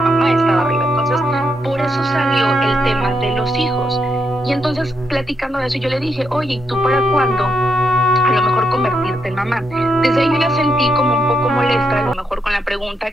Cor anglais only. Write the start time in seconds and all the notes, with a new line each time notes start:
0.00 E4
0.59 D4
1.15 E4
1.22 D4
1.32 C#4
1.41 D4
1.78 C#4
3.01 B3
6.73 G4
7.31 F#4
8.77 G4
8.85 F#4
8.94 E4
9.04 F#4
9.72 E4
10.32 D4
11.49 C#4
12.06 B3